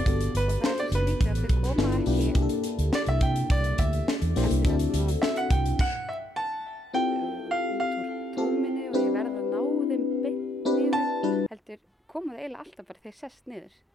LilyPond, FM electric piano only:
\new Staff \with { instrumentName = "FM electric piano" } { \time 4/4 \key c \lydian \tempo 4 = 105 <b d' fis' g' a'>2 r4 <b d' e' f' a'>8 <b d' e' f' g'>8 | <bes d' e' g' aes' a'>2 r4. <bes d' e' g' c''>8 | <c' d' e' fis' a'>2 r2 | <c' e' f' g' a'>2 r8 <c' f' g' a'>4 <c' d' e' g' b'>8~ |
<c' d' e' g' b'>4. r4 <c' d' e' g' b'>4 <g d' e' fis' b'>8 | }